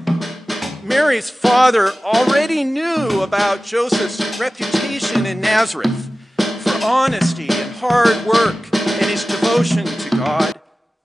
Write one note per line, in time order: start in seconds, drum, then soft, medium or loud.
0.07 high tom medium
0.20 snare soft
0.48 snare soft
0.62 floor tom medium
0.62 hi-hat pedal soft
0.89 snare soft
1.44 snare medium
1.85 hi-hat pedal medium
2.13 snare soft
2.27 snare medium
2.96 mid tom soft
3.09 floor tom medium
3.09 hi-hat pedal soft
3.38 snare soft
3.92 snare medium
4.19 snare soft
4.32 hi-hat pedal medium
4.60 snare soft
4.74 snare medium
5.02 snare soft
5.15 mid tom medium
5.43 snare soft
5.57 hi-hat pedal soft
5.84 mid tom medium
6.39 snare loud
6.66 snare medium
6.80 hi-hat pedal medium
7.08 kick medium
7.21 high tom medium
7.49 snare medium
7.90 kick medium
8.04 snare medium
8.04 hi-hat pedal medium
8.33 snare medium
8.46 kick medium
8.73 snare medium
8.86 snare medium
9.01 snare medium
9.15 snare soft
9.28 snare soft
9.28 hi-hat pedal soft
9.42 snare medium
9.57 high tom medium
9.70 high tom medium
9.85 snare soft
9.98 snare soft
10.12 mid tom medium
10.26 floor tom medium
10.40 snare medium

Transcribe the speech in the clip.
Mary's father already knew about Joseph's reputation in Nazareth for honesty and hard work and his devotion to God.